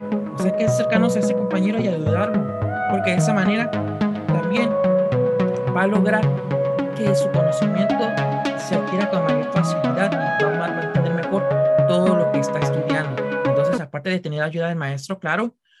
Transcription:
0.00 0.14 B4 loud
0.12 0.24 G#3 medium
0.12 0.41 C#5 loud
0.40 0.59 F#3 medium
0.40 0.96 D#5 loud
0.67 0.79 B2 medium
0.95 1.15 F#3 medium
0.95 1.78 B4 medium
1.23 1.43 G#3 medium
1.51 1.70 D#4 medium
1.79 2.05 B2 medium
2.06 2.18 G#2 medium
2.06 2.36 D#5 loud
2.34 2.54 G#3 medium
2.34 2.61 E5 medium
2.62 2.74 G#2 medium
2.62 3.02 F#5 loud
2.90 3.01 G#2 medium
3.02 3.14 E5 loud
3.17 3.44 D#3 medium
3.17 3.97 D#5 medium
3.45 3.65 G#3 medium
3.73 3.93 G#2 loud
4.01 4.13 G#3 medium
4.28 4.40 D#3 medium
4.28 4.58 B4 loud
4.56 4.68 G#3 medium
4.56 5.14 C#5 loud
4.84 5.04 F#3 medium
5.12 5.24 B2 loud
5.12 6.23 B4 loud
5.40 5.59 F#3 medium
5.67 5.94 B2 medium
5.95 6.15 F#3 medium
6.23 6.35 C#3 loud
6.51 6.63 C#3 medium
6.51 7.36 C#5 loud
6.79 6.98 C#4 medium
7.06 7.18 C#3 medium
7.34 7.46 C#3 medium
7.34 7.64 D#5 medium
7.62 7.88 G#3 medium
7.62 7.92 E5 loud
7.90 8.09 C#4 medium
7.90 8.46 G#5 loud
8.17 8.37 C#3 loud
8.45 8.57 C#4 loud
8.73 8.85 G#3 medium
8.73 9.58 C#5 medium
9.01 9.13 C#4 medium
9.29 9.48 B3 medium
9.56 9.68 E3 loud
9.56 9.86 D#5 medium
9.84 10.04 B3 medium
9.84 10.11 E5 loud
10.12 10.32 C#4 medium
10.12 10.52 G#5 loud
10.40 10.59 G#4 medium
10.52 10.64 F#5 loud
10.67 10.94 E3 medium
10.95 11.07 C#3 medium
10.95 11.24 B4 loud
11.23 11.43 C#4 medium
11.23 11.52 C#5 loud
11.50 11.63 C#3 medium
11.50 12.07 D#5 loud
11.78 11.90 C#3 medium
12.05 12.33 G#3 medium
12.05 12.89 B4 medium
12.34 12.54 C#4 medium
12.62 12.82 C#3 loud
12.90 13.01 C#4 medium
13.17 13.29 G#3 medium
13.17 13.47 B4 loud
13.45 13.57 C#4 medium
13.45 13.75 C#5 loud
13.73 13.78 B3 medium
13.73 13.78 A#4 loud

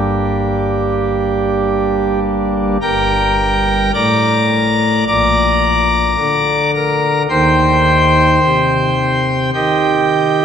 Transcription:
0.00 2.77 G1 soft
0.00 2.77 G2 soft
0.00 2.77 G3 soft
0.00 2.78 A#3 soft
0.00 2.77 D4 soft
0.00 2.19 G4 medium
2.81 3.91 G1 medium
2.81 3.91 G2 medium
2.81 3.91 A#4 medium
2.81 3.91 G5 medium
2.81 3.91 A#5 loud
3.93 5.04 A2 medium
3.93 5.04 D5 medium
3.93 5.04 A#5 medium
3.93 5.04 D6 loud
5.07 6.16 A#1 medium
5.07 6.16 A#2 medium
5.07 6.71 D5 medium
5.07 6.71 A#5 medium
5.07 6.71 D6 loud
6.18 7.27 D3 medium
6.75 7.23 A#4 medium
6.75 7.22 A#5 loud
7.29 8.39 D#2 medium
7.29 8.39 D#3 medium
7.29 9.50 C5 medium
7.29 9.50 G5 medium
7.29 9.50 C6 loud
8.43 9.51 C3 medium
9.54 10.45 D#3 medium
9.54 10.45 G4 medium
9.54 10.45 D#5 medium
9.54 10.45 G5 medium

